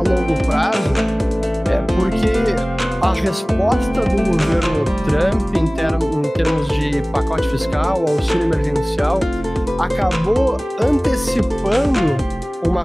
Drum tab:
HH |x-----x-----x---x---x---x-----x-----o-----------x-----x-----x-----x-----x-----x-----x-----------|x-----x-----x---x---x---x-----x-----x-----------x-----x-----x-----x-----x-----x-----x-----------|x-----x-----x---x---x---x---x---x---o-----------x-----x-----x-----x-----x-----x-----x---x---x---|x-----x-----x-----x-----x-----x-----x-----------x-----x-----x-----x-----x-----x-----x--x--x--x--|
CP |------------------------------------x-----------x-----------------------------------------------|------------------------------------------------x-----------------------------------------------|------------------------------------x-----------x-----------------------------------------------|------------------------------------------------x-----------------------------------------------|
BD |o-----------------o-----------------------o-----------------o-----------------------o-----------|o-----------------o-----------------------------------------o-----------------------o-----------|o-----------------o-----------------------o-----------------o-----------o-----------o-----------|o-----------------o-----------------------o-----------------o-----------------------o-----------|

HH |x-----x-----x-----x-----x-----x-----o-----------x-----x-----x-----x-----x-----x-----x--x--x--x--|x-----x-----x-----x-----x-----x-----x-----------x-----x-----x-----x-----x-----x-----x--x--x--x--|x-----x-----x---x---x---x---x---x---o-----------x-----x-----x-----x-----x-----x-----x-----------|
CP |------------------------------------------------x-----------------------------------------------|------------------------------------------------x-----------------------------------------------|------------------------------------x-----------x-----------------------------------------------|
BD |o-----------------o-----------------------o-----------------o-----------------------o-----------|o-----------------o-----------------------o-----------------o-----------------------o-----------|o-----------------o-----------------------o-----------------o-----------------------o-----------|